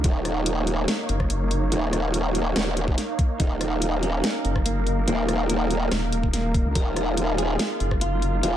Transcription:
Already playing: supersaw synth A#3 D#4, ambient pad D#4 A#4 F5
0.04 wobble bass D#1, supersaw synth C#5, kick, closed hi-hat
0.25 cross-stick, closed hi-hat
0.46 closed hi-hat
0.67 closed hi-hat
0.88 snare, closed hi-hat
1.09 wobble bass F#1, closed hi-hat
1.20 kick, cross-stick
1.30 closed hi-hat
1.51 closed hi-hat
1.72 wobble bass D#1, closed hi-hat
1.93 cross-stick, closed hi-hat
2.14 closed hi-hat
2.35 closed hi-hat
2.56 wobble bass D#1, cross-stick, snare, closed hi-hat
2.77 closed hi-hat
2.88 kick
2.98 snare, closed hi-hat
3.19 kick, closed hi-hat
3.40 wobble bass D#1, clean electric guitar D#4, supersaw synth A#4, kick, closed hi-hat
3.61 cross-stick, closed hi-hat
3.82 closed hi-hat
4.03 clean electric guitar C#4, closed hi-hat
4.24 snare, closed hi-hat
4.45 wobble bass F#1, closed hi-hat
4.56 kick, cross-stick
4.66 clean electric guitar A#3, closed hi-hat
4.87 closed hi-hat
5.08 wobble bass D#1, clean electric guitar A#3, closed hi-hat
5.29 cross-stick, closed hi-hat
5.50 clean electric guitar A#3, closed hi-hat
5.71 closed hi-hat
5.92 wobble bass D#1, cross-stick, snare, closed hi-hat
6.12 closed hi-hat
6.23 kick
6.33 wobble bass D#1, clean electric guitar A#3, snare, closed hi-hat
6.54 kick, closed hi-hat
6.65 wobble bass C#2
6.75 wobble bass D#1, supersaw synth F4, clean electric guitar A#4, kick, closed hi-hat
6.96 cross-stick, closed hi-hat
7.17 closed hi-hat
7.38 clean electric guitar G#4, closed hi-hat
7.59 snare, closed hi-hat
7.80 wobble bass F#1, closed hi-hat
7.91 kick, cross-stick
8.01 clean electric guitar F4, closed hi-hat
8.22 closed hi-hat
8.43 wobble bass D#1, clean electric guitar F4, closed hi-hat

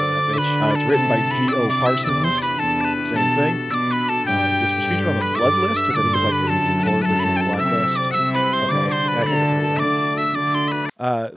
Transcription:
Already playing: cello D3, harp D3 A3 F#4 A4 B4 C5 D5, bagpipes D5, tin whistle D6
0.19 harp D4 F#4 A4
0.33 harp D4 F#4, bagpipes E5
0.37 cello D3, harp A4, bagpipes B4, tin whistle B5
0.71 bagpipes D5
0.75 harp D4 F#4 A4, bagpipes A4, tin whistle A5
0.90 harp C3, bagpipes B4, tin whistle A5
0.94 cello C3, bagpipes A4
1.31 harp C4 E4 G4, tin whistle B5
1.48 cello C3, harp C4 E4 G4, bagpipes D5, tin whistle E6
1.53 tin whistle D6
1.69 tin whistle D6
1.85 harp C4 E4 G4, bagpipes E5, tin whistle E6
2.04 cello E2, harp E3, bagpipes D5, tin whistle E6
2.09 tin whistle D6
2.24 bagpipes C5, tin whistle C6
2.38 harp D4 E4 G4, bagpipes D5
2.42 bagpipes B4, tin whistle B5
2.59 cello E2, harp D4 E4 G4, bagpipes A4, tin whistle A5
2.81 bagpipes B4 D5
2.98 harp D4 E4 G4
3.15 harp B2, cello B2, bagpipes A4, tin whistle A5
3.53 harp B3 D4 F#4
3.70 cello B2, harp B3 D4, bagpipes D5, tin whistle E6
3.74 harp F#4, tin whistle D6
3.91 bagpipes B4, tin whistle B5
4.09 harp B3 D4 F#4, bagpipes A4, tin whistle A5
4.26 cello G2, harp G3, bagpipes G4, tin whistle G5
4.65 harp G4 A4 B4
4.82 cello G2, harp G4 A4 B4
5.20 harp G4 A4 B4, bagpipes B4, tin whistle B5
5.35 cello G2, harp G3, bagpipes D5 E5, tin whistle D6
5.57 harp D4 G4 B4
5.75 harp D4 G4 B4, bagpipes E5, tin whistle E6
5.91 harp D3, bagpipes D5 F#5, tin whistle E6
5.95 cello G2, tin whistle D6
6.12 harp D4 G4 B4, bagpipes C5, tin whistle C6
6.28 harp D4 G4, bagpipes B4, tin whistle B5
6.33 harp B4
6.47 cello F#2, harp F#3, bagpipes A4, tin whistle A5
6.68 harp E4 F#4 A4
6.83 harp E4, bagpipes B4, tin whistle A5
6.87 harp F#4 A4, bagpipes A4
7.02 cello F#2, harp F#3, bagpipes A4 B4, tin whistle A5
7.20 tin whistle B5
7.24 harp E4 F#4 A4, tin whistle A5
7.37 tin whistle G5
7.41 harp E4 F#4 A4, tin whistle A5
7.54 bagpipes D5
7.58 harp C3, cello C3, bagpipes E5, tin whistle E6
7.79 harp E4 G4 C5
7.96 harp E4 G4 C5, bagpipes D5, tin whistle D6
8.11 cello C3, harp G3, bagpipes E5 F#5, tin whistle E6
8.33 harp E4 G4 C5, bagpipes B4, tin whistle B5
8.52 harp E4 G4 C5, bagpipes C5, tin whistle C6
8.69 harp D3, cello D3, bagpipes D5, tin whistle D6
8.89 harp D4 F#4 A4, bagpipes C5, tin whistle C6 D6
9.06 harp D4 F#4 A4, bagpipes B4, tin whistle B5
9.22 cello D3, harp A3, bagpipes D5, tin whistle A5
9.26 bagpipes A4
9.44 harp D4 F#4 A4
9.61 harp D4 F#4 A4, tin whistle A5
9.76 cello D3, harp A3, bagpipes D5 E5, tin whistle D6
10.16 harp D4 F#4 A4, bagpipes E5, tin whistle E6
10.34 cello D3, harp A3, bagpipes D5, tin whistle D6
10.54 harp D4 F#4 A4, tin whistle C6
10.67 harp D4, bagpipes E5, tin whistle C6
10.71 harp F#4 A4, bagpipes B4, tin whistle B5
10.86 bagpipes D5

